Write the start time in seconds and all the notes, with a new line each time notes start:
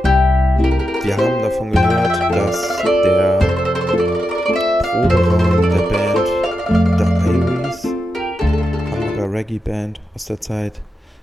0.04 C2 G3 E4 G4
0.58 C4 E4 G4
0.64 G4 A#4
0.71 G4 A#4
0.79 G4 A#4
0.88 G4 A#4
0.94 G4 A#4
1.01 G4 A#4
1.07 G4 A#4
1.17 C4 E4 G4 C5
1.73 F2 F3 C5 G5
1.83 E5 G5
1.90 E5 G5
1.98 G5
2.02 E5 G5
2.10 E5 G5
2.16 E5
2.21 E5 G5
2.29 C4 F4 A4 C5 F5
2.40 D5 F5
2.47 D5 F5
2.54 D5 F5
2.63 D5 F5
2.68 D5 F5
2.74 C5 D5 F5
2.80 C4 E5
2.84 F4 A4 D5
3.40 F2 C3 A4 C5
3.49 A4 C5
3.56 A4 C5
3.65 A4 C5
3.75 A4 C5
3.81 A4 C5
3.87 A4 C5
3.93 C4 F4 A4
3.98 A4 D5
4.05 A#4 D5
4.12 A#4 D5
4.19 A#4 D5
4.29 A#4 D5
4.35 A#4 D5
4.42 A#4 D5
4.48 C4 F4 A4
4.53 C5 E5
4.84 D5 F5
5.03 F2 F3
5.10 A4 C5
5.17 A4 C5
5.23 A4 C5
5.30 A4 C5
5.39 A4 C5
5.44 A4 C5
5.51 A4 C5
5.57 C4 F4 A4
5.62 A4 D5
5.70 A#4 D5
5.77 A#4 D5
5.84 A#4 D5
5.93 A#4 D5
5.97 A#4 D5
6.05 A#4 D5
6.14 C4 F4 A4 C5
6.18 A4
6.44 D5 F5
6.51 D5 F5
6.58 D5 F5
6.66 A3 D5 F5
6.71 F2 D5 F5
6.80 D5
6.86 D5 F5
6.92 D5 F5
6.98 F5
7.04 D5 F5
7.11 D5
7.15 F5
7.21 D5
7.26 C4 F4 A4 D5 F5
7.34 D5 F5
7.41 D5 F5
7.47 D5 F5
7.56 D5 F5
7.64 D5 F5
7.84 C4 F4 A4
8.15 G4 A#4
8.39 D2 D3 F4 A4
8.47 F4 A4
8.53 A4
8.58 F4
8.63 F4 A4
8.73 F4 A4
8.79 F4 A4
8.86 F4 A4
8.92 D4 E4 F4 A4
9.00 F4 A4
9.08 F4 A4